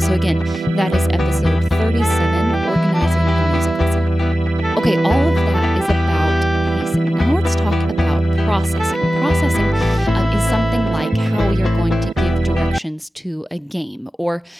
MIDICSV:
0, 0, Header, 1, 6, 480
1, 0, Start_track
1, 0, Key_signature, 1, "minor"
1, 0, Tempo, 522648
1, 1576, Time_signature, 4, 2, 24, 8
1, 11739, End_track
2, 0, Start_track
2, 0, Title_t, "Harmonica"
2, 0, Program_c, 0, 22
2, 1843, Note_on_c, 0, 69, 92
2, 2335, Note_on_c, 0, 67, 80
2, 2349, Note_off_c, 0, 69, 0
2, 2461, Note_on_c, 0, 64, 84
2, 2475, Note_off_c, 0, 67, 0
2, 2676, Note_off_c, 0, 64, 0
2, 2698, Note_on_c, 0, 62, 83
2, 2808, Note_on_c, 0, 64, 98
2, 2822, Note_off_c, 0, 62, 0
2, 3725, Note_off_c, 0, 64, 0
2, 4254, Note_on_c, 0, 69, 85
2, 4367, Note_on_c, 0, 71, 81
2, 4381, Note_off_c, 0, 69, 0
2, 5055, Note_off_c, 0, 71, 0
2, 5088, Note_on_c, 0, 69, 80
2, 5338, Note_on_c, 0, 67, 85
2, 5352, Note_off_c, 0, 69, 0
2, 5428, Note_off_c, 0, 67, 0
2, 5445, Note_on_c, 0, 67, 97
2, 6363, Note_off_c, 0, 67, 0
2, 8081, Note_on_c, 0, 69, 90
2, 8208, Note_on_c, 0, 71, 85
2, 8222, Note_off_c, 0, 69, 0
2, 8894, Note_off_c, 0, 71, 0
2, 8929, Note_on_c, 0, 69, 72
2, 9168, Note_on_c, 0, 67, 83
2, 9182, Note_off_c, 0, 69, 0
2, 9269, Note_on_c, 0, 64, 87
2, 9283, Note_off_c, 0, 67, 0
2, 10193, Note_off_c, 0, 64, 0
2, 11693, Note_on_c, 0, 79, 87
2, 11739, Note_off_c, 0, 79, 0
2, 11739, End_track
3, 0, Start_track
3, 0, Title_t, "Clean electric guitar"
3, 0, Program_c, 1, 27
3, 20, Note_on_c, 1, 67, 56
3, 33, Note_on_c, 1, 64, 51
3, 43, Note_on_c, 1, 59, 45
3, 131, Note_off_c, 1, 59, 0
3, 134, Note_off_c, 1, 64, 0
3, 134, Note_off_c, 1, 67, 0
3, 849, Note_on_c, 1, 52, 58
3, 859, Note_on_c, 1, 59, 78
3, 866, Note_on_c, 1, 64, 74
3, 874, Note_on_c, 1, 67, 81
3, 970, Note_off_c, 1, 67, 0
3, 976, Note_off_c, 1, 64, 0
3, 979, Note_off_c, 1, 52, 0
3, 981, Note_off_c, 1, 59, 0
3, 1092, Note_on_c, 1, 52, 74
3, 1098, Note_on_c, 1, 59, 88
3, 1102, Note_on_c, 1, 64, 80
3, 1107, Note_on_c, 1, 67, 95
3, 1243, Note_off_c, 1, 52, 0
3, 1246, Note_off_c, 1, 59, 0
3, 1248, Note_off_c, 1, 64, 0
3, 1251, Note_off_c, 1, 67, 0
3, 1332, Note_on_c, 1, 52, 77
3, 1340, Note_on_c, 1, 59, 90
3, 1344, Note_on_c, 1, 64, 90
3, 1348, Note_on_c, 1, 67, 95
3, 1452, Note_off_c, 1, 67, 0
3, 1456, Note_off_c, 1, 64, 0
3, 1460, Note_off_c, 1, 52, 0
3, 1462, Note_off_c, 1, 59, 0
3, 1571, Note_on_c, 1, 52, 90
3, 1578, Note_on_c, 1, 59, 84
3, 1582, Note_on_c, 1, 64, 86
3, 1587, Note_on_c, 1, 67, 98
3, 1723, Note_off_c, 1, 52, 0
3, 1726, Note_off_c, 1, 59, 0
3, 1728, Note_off_c, 1, 64, 0
3, 1731, Note_off_c, 1, 67, 0
3, 1936, Note_on_c, 1, 67, 55
3, 1945, Note_on_c, 1, 64, 42
3, 1960, Note_on_c, 1, 59, 41
3, 2046, Note_off_c, 1, 59, 0
3, 2048, Note_off_c, 1, 64, 0
3, 2053, Note_off_c, 1, 67, 0
3, 2764, Note_on_c, 1, 52, 63
3, 2770, Note_on_c, 1, 59, 61
3, 2778, Note_on_c, 1, 64, 62
3, 2786, Note_on_c, 1, 67, 72
3, 2884, Note_off_c, 1, 67, 0
3, 2889, Note_off_c, 1, 64, 0
3, 2893, Note_off_c, 1, 59, 0
3, 2897, Note_off_c, 1, 52, 0
3, 3003, Note_on_c, 1, 52, 69
3, 3006, Note_on_c, 1, 59, 70
3, 3013, Note_on_c, 1, 64, 74
3, 3018, Note_on_c, 1, 67, 81
3, 3160, Note_off_c, 1, 52, 0
3, 3161, Note_off_c, 1, 59, 0
3, 3164, Note_off_c, 1, 64, 0
3, 3167, Note_off_c, 1, 67, 0
3, 3244, Note_on_c, 1, 52, 77
3, 3250, Note_on_c, 1, 59, 84
3, 3255, Note_on_c, 1, 64, 81
3, 3260, Note_on_c, 1, 67, 83
3, 3361, Note_off_c, 1, 67, 0
3, 3366, Note_off_c, 1, 64, 0
3, 3372, Note_off_c, 1, 59, 0
3, 3377, Note_off_c, 1, 52, 0
3, 3483, Note_on_c, 1, 52, 90
3, 3493, Note_on_c, 1, 59, 87
3, 3496, Note_on_c, 1, 64, 87
3, 3503, Note_on_c, 1, 67, 99
3, 3640, Note_off_c, 1, 52, 0
3, 3644, Note_off_c, 1, 59, 0
3, 3646, Note_off_c, 1, 64, 0
3, 3649, Note_off_c, 1, 67, 0
3, 3853, Note_on_c, 1, 67, 56
3, 3865, Note_on_c, 1, 64, 48
3, 3876, Note_on_c, 1, 59, 50
3, 3962, Note_off_c, 1, 59, 0
3, 3965, Note_off_c, 1, 64, 0
3, 3969, Note_off_c, 1, 67, 0
3, 4686, Note_on_c, 1, 52, 65
3, 4694, Note_on_c, 1, 59, 62
3, 4701, Note_on_c, 1, 64, 65
3, 4709, Note_on_c, 1, 67, 58
3, 4801, Note_off_c, 1, 67, 0
3, 4807, Note_off_c, 1, 64, 0
3, 4815, Note_off_c, 1, 59, 0
3, 4819, Note_off_c, 1, 52, 0
3, 4924, Note_on_c, 1, 52, 79
3, 4931, Note_on_c, 1, 59, 69
3, 4934, Note_on_c, 1, 64, 85
3, 4941, Note_on_c, 1, 67, 86
3, 5080, Note_off_c, 1, 52, 0
3, 5083, Note_off_c, 1, 59, 0
3, 5085, Note_off_c, 1, 64, 0
3, 5088, Note_off_c, 1, 67, 0
3, 5164, Note_on_c, 1, 52, 84
3, 5173, Note_on_c, 1, 59, 79
3, 5177, Note_on_c, 1, 64, 78
3, 5179, Note_on_c, 1, 67, 79
3, 5282, Note_off_c, 1, 67, 0
3, 5288, Note_off_c, 1, 64, 0
3, 5293, Note_off_c, 1, 59, 0
3, 5298, Note_off_c, 1, 52, 0
3, 5403, Note_on_c, 1, 52, 80
3, 5410, Note_on_c, 1, 59, 79
3, 5416, Note_on_c, 1, 64, 95
3, 5422, Note_on_c, 1, 67, 88
3, 5560, Note_off_c, 1, 52, 0
3, 5563, Note_off_c, 1, 59, 0
3, 5566, Note_off_c, 1, 64, 0
3, 5569, Note_off_c, 1, 67, 0
3, 5768, Note_on_c, 1, 67, 47
3, 5780, Note_on_c, 1, 64, 46
3, 5789, Note_on_c, 1, 59, 44
3, 5879, Note_off_c, 1, 59, 0
3, 5883, Note_off_c, 1, 64, 0
3, 5887, Note_off_c, 1, 67, 0
3, 6606, Note_on_c, 1, 52, 63
3, 6614, Note_on_c, 1, 59, 72
3, 6622, Note_on_c, 1, 64, 74
3, 6629, Note_on_c, 1, 67, 73
3, 6724, Note_off_c, 1, 67, 0
3, 6731, Note_off_c, 1, 64, 0
3, 6737, Note_off_c, 1, 59, 0
3, 6738, Note_off_c, 1, 52, 0
3, 6843, Note_on_c, 1, 52, 89
3, 6848, Note_on_c, 1, 59, 85
3, 6855, Note_on_c, 1, 64, 89
3, 6860, Note_on_c, 1, 67, 93
3, 6999, Note_off_c, 1, 52, 0
3, 7002, Note_off_c, 1, 59, 0
3, 7006, Note_off_c, 1, 64, 0
3, 7008, Note_off_c, 1, 67, 0
3, 7085, Note_on_c, 1, 52, 81
3, 7091, Note_on_c, 1, 59, 93
3, 7096, Note_on_c, 1, 64, 99
3, 7098, Note_on_c, 1, 67, 102
3, 7201, Note_off_c, 1, 67, 0
3, 7210, Note_off_c, 1, 64, 0
3, 7213, Note_off_c, 1, 59, 0
3, 7218, Note_off_c, 1, 52, 0
3, 7330, Note_on_c, 1, 52, 79
3, 7337, Note_on_c, 1, 59, 94
3, 7341, Note_on_c, 1, 64, 85
3, 7345, Note_on_c, 1, 67, 92
3, 7483, Note_off_c, 1, 52, 0
3, 7486, Note_off_c, 1, 59, 0
3, 7488, Note_off_c, 1, 64, 0
3, 7491, Note_off_c, 1, 67, 0
3, 7696, Note_on_c, 1, 67, 57
3, 7705, Note_on_c, 1, 64, 50
3, 7714, Note_on_c, 1, 59, 50
3, 7806, Note_off_c, 1, 59, 0
3, 7807, Note_off_c, 1, 64, 0
3, 7813, Note_off_c, 1, 67, 0
3, 8528, Note_on_c, 1, 52, 64
3, 8536, Note_on_c, 1, 59, 65
3, 8544, Note_on_c, 1, 64, 62
3, 8551, Note_on_c, 1, 67, 66
3, 8643, Note_off_c, 1, 67, 0
3, 8653, Note_off_c, 1, 64, 0
3, 8654, Note_off_c, 1, 59, 0
3, 8659, Note_off_c, 1, 52, 0
3, 8765, Note_on_c, 1, 52, 69
3, 8771, Note_on_c, 1, 59, 82
3, 8775, Note_on_c, 1, 64, 65
3, 8783, Note_on_c, 1, 67, 75
3, 8920, Note_off_c, 1, 52, 0
3, 8923, Note_off_c, 1, 59, 0
3, 8925, Note_off_c, 1, 64, 0
3, 8929, Note_off_c, 1, 67, 0
3, 9006, Note_on_c, 1, 52, 85
3, 9012, Note_on_c, 1, 59, 78
3, 9017, Note_on_c, 1, 64, 82
3, 9022, Note_on_c, 1, 67, 88
3, 9127, Note_off_c, 1, 67, 0
3, 9135, Note_off_c, 1, 64, 0
3, 9138, Note_off_c, 1, 52, 0
3, 9141, Note_off_c, 1, 59, 0
3, 9252, Note_on_c, 1, 45, 89
3, 9257, Note_on_c, 1, 52, 90
3, 9263, Note_on_c, 1, 60, 83
3, 9266, Note_on_c, 1, 64, 82
3, 9403, Note_off_c, 1, 45, 0
3, 9406, Note_off_c, 1, 52, 0
3, 9409, Note_off_c, 1, 60, 0
3, 9410, Note_off_c, 1, 64, 0
3, 9618, Note_on_c, 1, 64, 53
3, 9630, Note_on_c, 1, 60, 41
3, 9640, Note_on_c, 1, 52, 39
3, 9732, Note_off_c, 1, 52, 0
3, 9734, Note_off_c, 1, 60, 0
3, 9734, Note_off_c, 1, 64, 0
3, 10455, Note_on_c, 1, 45, 69
3, 10463, Note_on_c, 1, 52, 70
3, 10471, Note_on_c, 1, 60, 71
3, 10478, Note_on_c, 1, 64, 76
3, 10572, Note_off_c, 1, 64, 0
3, 10581, Note_off_c, 1, 60, 0
3, 10582, Note_off_c, 1, 45, 0
3, 10583, Note_off_c, 1, 52, 0
3, 10695, Note_on_c, 1, 45, 81
3, 10702, Note_on_c, 1, 52, 80
3, 10706, Note_on_c, 1, 60, 93
3, 10710, Note_on_c, 1, 64, 88
3, 10844, Note_off_c, 1, 45, 0
3, 10848, Note_off_c, 1, 52, 0
3, 10850, Note_off_c, 1, 60, 0
3, 10851, Note_off_c, 1, 64, 0
3, 10935, Note_on_c, 1, 45, 100
3, 10940, Note_on_c, 1, 52, 83
3, 10948, Note_on_c, 1, 60, 101
3, 10950, Note_on_c, 1, 64, 103
3, 11056, Note_off_c, 1, 64, 0
3, 11061, Note_off_c, 1, 45, 0
3, 11061, Note_off_c, 1, 60, 0
3, 11064, Note_off_c, 1, 52, 0
3, 11175, Note_on_c, 1, 52, 90
3, 11181, Note_on_c, 1, 59, 87
3, 11185, Note_on_c, 1, 64, 108
3, 11191, Note_on_c, 1, 67, 106
3, 11323, Note_off_c, 1, 52, 0
3, 11327, Note_off_c, 1, 59, 0
3, 11329, Note_off_c, 1, 64, 0
3, 11332, Note_off_c, 1, 67, 0
3, 11540, Note_on_c, 1, 67, 51
3, 11551, Note_on_c, 1, 64, 45
3, 11563, Note_on_c, 1, 59, 44
3, 11652, Note_off_c, 1, 59, 0
3, 11653, Note_off_c, 1, 67, 0
3, 11656, Note_off_c, 1, 64, 0
3, 11739, End_track
4, 0, Start_track
4, 0, Title_t, "Tonewheel organ"
4, 0, Program_c, 2, 16
4, 0, Note_on_c, 2, 52, 58
4, 0, Note_on_c, 2, 55, 58
4, 0, Note_on_c, 2, 59, 59
4, 0, Note_on_c, 2, 64, 70
4, 1537, Note_off_c, 2, 52, 0
4, 1541, Note_off_c, 2, 55, 0
4, 1541, Note_off_c, 2, 59, 0
4, 1546, Note_off_c, 2, 64, 0
4, 1566, Note_on_c, 2, 52, 64
4, 1573, Note_on_c, 2, 55, 60
4, 1574, Note_on_c, 2, 59, 67
4, 1578, Note_on_c, 2, 64, 78
4, 5376, Note_off_c, 2, 52, 0
4, 5380, Note_off_c, 2, 55, 0
4, 5381, Note_off_c, 2, 59, 0
4, 5383, Note_off_c, 2, 64, 0
4, 5405, Note_on_c, 2, 55, 54
4, 5407, Note_on_c, 2, 52, 62
4, 5407, Note_on_c, 2, 59, 57
4, 5415, Note_on_c, 2, 64, 70
4, 9213, Note_off_c, 2, 55, 0
4, 9214, Note_off_c, 2, 52, 0
4, 9214, Note_off_c, 2, 59, 0
4, 9218, Note_off_c, 2, 64, 0
4, 9241, Note_on_c, 2, 52, 58
4, 9246, Note_on_c, 2, 57, 57
4, 9246, Note_on_c, 2, 60, 55
4, 9248, Note_on_c, 2, 64, 61
4, 11130, Note_off_c, 2, 52, 0
4, 11132, Note_off_c, 2, 57, 0
4, 11132, Note_off_c, 2, 60, 0
4, 11133, Note_off_c, 2, 64, 0
4, 11168, Note_on_c, 2, 52, 74
4, 11168, Note_on_c, 2, 55, 61
4, 11175, Note_on_c, 2, 59, 67
4, 11179, Note_on_c, 2, 64, 77
4, 11739, Note_off_c, 2, 52, 0
4, 11739, Note_off_c, 2, 55, 0
4, 11739, Note_off_c, 2, 59, 0
4, 11739, Note_off_c, 2, 64, 0
4, 11739, End_track
5, 0, Start_track
5, 0, Title_t, "Fingered electric bass"
5, 0, Program_c, 3, 33
5, 0, Note_on_c, 3, 40, 95
5, 472, Note_off_c, 3, 40, 0
5, 614, Note_on_c, 3, 52, 73
5, 819, Note_off_c, 3, 52, 0
5, 854, Note_on_c, 3, 40, 93
5, 1059, Note_off_c, 3, 40, 0
5, 1090, Note_on_c, 3, 38, 69
5, 1309, Note_off_c, 3, 38, 0
5, 1323, Note_on_c, 3, 40, 77
5, 1545, Note_off_c, 3, 40, 0
5, 1567, Note_on_c, 3, 40, 98
5, 2388, Note_off_c, 3, 40, 0
5, 2532, Note_on_c, 3, 52, 80
5, 2738, Note_off_c, 3, 52, 0
5, 2771, Note_on_c, 3, 40, 89
5, 3387, Note_off_c, 3, 40, 0
5, 3492, Note_on_c, 3, 40, 97
5, 4311, Note_off_c, 3, 40, 0
5, 4450, Note_on_c, 3, 52, 82
5, 4658, Note_off_c, 3, 52, 0
5, 4686, Note_on_c, 3, 40, 103
5, 5304, Note_off_c, 3, 40, 0
5, 5413, Note_on_c, 3, 40, 109
5, 6232, Note_off_c, 3, 40, 0
5, 6371, Note_on_c, 3, 52, 86
5, 6578, Note_off_c, 3, 52, 0
5, 6615, Note_on_c, 3, 40, 105
5, 7228, Note_off_c, 3, 40, 0
5, 7329, Note_on_c, 3, 40, 93
5, 8149, Note_off_c, 3, 40, 0
5, 8296, Note_on_c, 3, 52, 74
5, 8500, Note_off_c, 3, 52, 0
5, 8541, Note_on_c, 3, 40, 94
5, 8744, Note_off_c, 3, 40, 0
5, 8788, Note_on_c, 3, 31, 74
5, 8999, Note_off_c, 3, 31, 0
5, 9026, Note_on_c, 3, 33, 70
5, 9237, Note_off_c, 3, 33, 0
5, 9257, Note_on_c, 3, 33, 89
5, 10073, Note_off_c, 3, 33, 0
5, 10218, Note_on_c, 3, 45, 80
5, 10421, Note_off_c, 3, 45, 0
5, 10465, Note_on_c, 3, 33, 98
5, 11073, Note_off_c, 3, 33, 0
5, 11174, Note_on_c, 3, 28, 90
5, 11739, Note_off_c, 3, 28, 0
5, 11739, End_track
6, 0, Start_track
6, 0, Title_t, "Muted clean electric guitar strokes"
6, 137, Note_on_c, 9, 29, 37
6, 229, Note_off_c, 9, 29, 0
6, 262, Note_on_c, 9, 29, 44
6, 354, Note_off_c, 9, 29, 0
6, 373, Note_on_c, 9, 29, 46
6, 465, Note_off_c, 9, 29, 0
6, 501, Note_on_c, 9, 29, 46
6, 593, Note_off_c, 9, 29, 0
6, 745, Note_on_c, 9, 29, 46
6, 836, Note_off_c, 9, 29, 0
6, 981, Note_on_c, 9, 29, 55
6, 1073, Note_off_c, 9, 29, 0
6, 1463, Note_on_c, 9, 29, 47
6, 1554, Note_off_c, 9, 29, 0
6, 1809, Note_on_c, 9, 29, 38
6, 1900, Note_off_c, 9, 29, 0
6, 2175, Note_on_c, 9, 29, 43
6, 2267, Note_off_c, 9, 29, 0
6, 2290, Note_on_c, 9, 29, 35
6, 2382, Note_off_c, 9, 29, 0
6, 2415, Note_on_c, 9, 29, 43
6, 2507, Note_off_c, 9, 29, 0
6, 2655, Note_on_c, 9, 29, 43
6, 2747, Note_off_c, 9, 29, 0
6, 2895, Note_on_c, 9, 29, 45
6, 2987, Note_off_c, 9, 29, 0
6, 3372, Note_on_c, 9, 29, 52
6, 3464, Note_off_c, 9, 29, 0
6, 3732, Note_on_c, 9, 29, 42
6, 3824, Note_off_c, 9, 29, 0
6, 4098, Note_on_c, 9, 29, 44
6, 4190, Note_off_c, 9, 29, 0
6, 4212, Note_on_c, 9, 29, 38
6, 4304, Note_off_c, 9, 29, 0
6, 4337, Note_on_c, 9, 29, 45
6, 4429, Note_off_c, 9, 29, 0
6, 4574, Note_on_c, 9, 29, 42
6, 4666, Note_off_c, 9, 29, 0
6, 4812, Note_on_c, 9, 29, 45
6, 4904, Note_off_c, 9, 29, 0
6, 5293, Note_on_c, 9, 29, 45
6, 5385, Note_off_c, 9, 29, 0
6, 5649, Note_on_c, 9, 29, 38
6, 5741, Note_off_c, 9, 29, 0
6, 5885, Note_on_c, 9, 29, 36
6, 5977, Note_off_c, 9, 29, 0
6, 6016, Note_on_c, 9, 29, 47
6, 6108, Note_off_c, 9, 29, 0
6, 6127, Note_on_c, 9, 29, 42
6, 6219, Note_off_c, 9, 29, 0
6, 6253, Note_on_c, 9, 29, 51
6, 6345, Note_off_c, 9, 29, 0
6, 6495, Note_on_c, 9, 29, 44
6, 6586, Note_off_c, 9, 29, 0
6, 6735, Note_on_c, 9, 29, 47
6, 6827, Note_off_c, 9, 29, 0
6, 7212, Note_on_c, 9, 29, 50
6, 7304, Note_off_c, 9, 29, 0
6, 7568, Note_on_c, 9, 29, 41
6, 7660, Note_off_c, 9, 29, 0
6, 7813, Note_on_c, 9, 29, 34
6, 7905, Note_off_c, 9, 29, 0
6, 7934, Note_on_c, 9, 29, 43
6, 8025, Note_off_c, 9, 29, 0
6, 8051, Note_on_c, 9, 29, 36
6, 8143, Note_off_c, 9, 29, 0
6, 8175, Note_on_c, 9, 29, 46
6, 8267, Note_off_c, 9, 29, 0
6, 8417, Note_on_c, 9, 29, 41
6, 8508, Note_off_c, 9, 29, 0
6, 8654, Note_on_c, 9, 29, 38
6, 8746, Note_off_c, 9, 29, 0
6, 9138, Note_on_c, 9, 29, 47
6, 9230, Note_off_c, 9, 29, 0
6, 9495, Note_on_c, 9, 29, 40
6, 9587, Note_off_c, 9, 29, 0
6, 9738, Note_on_c, 9, 29, 34
6, 9829, Note_off_c, 9, 29, 0
6, 9865, Note_on_c, 9, 29, 42
6, 9956, Note_off_c, 9, 29, 0
6, 9976, Note_on_c, 9, 29, 47
6, 10068, Note_off_c, 9, 29, 0
6, 10098, Note_on_c, 9, 29, 52
6, 10190, Note_off_c, 9, 29, 0
6, 10342, Note_on_c, 9, 29, 45
6, 10434, Note_off_c, 9, 29, 0
6, 10583, Note_on_c, 9, 29, 50
6, 10674, Note_off_c, 9, 29, 0
6, 11067, Note_on_c, 9, 29, 51
6, 11158, Note_off_c, 9, 29, 0
6, 11419, Note_on_c, 9, 29, 45
6, 11510, Note_off_c, 9, 29, 0
6, 11658, Note_on_c, 9, 29, 36
6, 11739, Note_off_c, 9, 29, 0
6, 11739, End_track
0, 0, End_of_file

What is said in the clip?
So, again, that is episode 37 Organizing the Music Lesson. Okay, all of that is about pacing. Now let's talk about processing. Processing um, is something like how we are going to give directions to a game or